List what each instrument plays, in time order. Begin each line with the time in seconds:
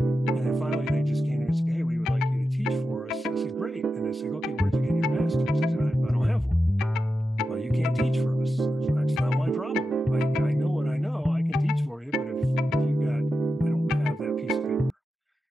0.00 fingered electric bass C3, reed electric piano A3 D4 E4 G4 B4
0.28 reed electric piano A3 D4 E4 G4 C5, clean electric guitar A4
0.44 reed electric piano A3 D4 E4 G4 D5
0.73 clean electric guitar E4
0.87 fingered electric bass D3, clean electric guitar E4
1.48 fingered electric bass E3
2.06 fingered electric bass C3, clean electric guitar G4
2.21 clean electric guitar A4
2.65 reed electric piano A3 D4 E4 G4 C5, clean electric guitar A4
3.10 clean electric guitar E4
3.25 reed electric piano A3 D4 E4 G4 B4, clean electric guitar E4
3.83 reed electric piano A3 D4 E4 G4 B4
4.44 clean electric guitar G4
4.59 fingered electric bass G2, clean electric guitar A4
4.73 fingered electric bass C3, reed electric piano A3 D4 E4 G4 C5
4.90 fingered electric bass E3
5.02 fingered electric bass D3, reed electric piano A3 D4 E4 G4 C5, clean electric guitar A4
5.19 fingered electric bass E3, reed electric piano A3 D4 E4 G4 C5
5.33 fingered electric bass C3
5.48 fingered electric bass D3, clean electric guitar E4
5.62 fingered electric bass E3, clean electric guitar E4
5.80 fingered electric bass D3
5.93 fingered electric bass C3
6.09 fingered electric bass B2
6.23 fingered electric bass A2
6.38 fingered electric bass C2
6.51 fingered electric bass E2
6.67 fingered electric bass G2
6.81 fingered electric bass A2, clean electric guitar G4
6.96 clean electric guitar A4
7.39 reed electric piano A3 D4 E4 G4 C5, clean electric guitar A4
7.70 fingered electric bass B2
7.85 clean electric guitar E4
7.98 fingered electric bass C3, reed electric piano A3 D4 E4 G4 C5, clean electric guitar E4
8.58 reed electric piano A3 D4 E4 G4 C5
8.88 fingered electric bass D3
9.17 fingered electric bass C3, clean electric guitar G4
9.32 clean electric guitar A4
9.46 reed electric piano A3 D4 E4 G4 A4
9.75 reed electric piano A3 D4 E4 G4 B4, clean electric guitar A4
9.91 reed electric piano A3 D4 E4 G4 C5
10.07 fingered electric bass C3
10.21 clean electric guitar E4
10.35 fingered electric bass D3, clean electric guitar E4
11.25 fingered electric bass E3
11.54 fingered electric bass D3, clean electric guitar G4
11.69 clean electric guitar A4
12.13 reed electric piano A3 D4 E4 G4 C5, clean electric guitar A4
12.43 fingered electric bass C3
12.58 clean electric guitar E4
12.72 fingered electric bass D3, reed electric piano A3 D4 E4 G4 B4, clean electric guitar E4
13.31 reed electric piano A3 D4 E4 G4 B4
13.60 fingered electric bass E3
13.91 fingered electric bass D3, clean electric guitar G4
14.06 clean electric guitar A4
14.19 reed electric piano A3 D4 E4 G4 C5
14.49 reed electric piano A3 D4 E4 G4 C5, clean electric guitar A4
14.63 reed electric piano A3 D4 E4 G4 A4
14.79 fingered electric bass C3